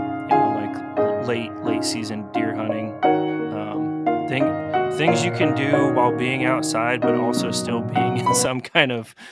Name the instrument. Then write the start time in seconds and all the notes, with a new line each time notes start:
upright piano
Already playing: C#3 C#4 D#4 F4 G#4 D#5 F5
0.31 C#4 D#4 F4 G#4 F5 G#5
0.97 G#2 D#4 G#4 D#5
1.65 C#4 D#4 F4
2.34 C#4 D#4 F4 F5
2.69 C#5
3.03 D#3 F#4 A#4 C#5 F#5
3.39 A#3
3.74 D#3
4.06 A#3 F4 F5
4.40 D#3 D#4 D#5
4.74 F#4 F#5
5.07 A#2 F4 A#4 C#5 F5
5.41 A#3 D#4 D#5
5.73 D#3 C#4 F#4 C#5
6.07 A#3
6.39 D#3
7.02 B2 D#4 F#4 A#4 D#5
7.37 F#3
7.67 A#2
7.96 F#3 F#5
8.00 F#4
8.26 B2 B5
8.31 B4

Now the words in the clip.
you know, like late late season deer hunting. Um, thing things you can do while being outside, but also still being in some kind of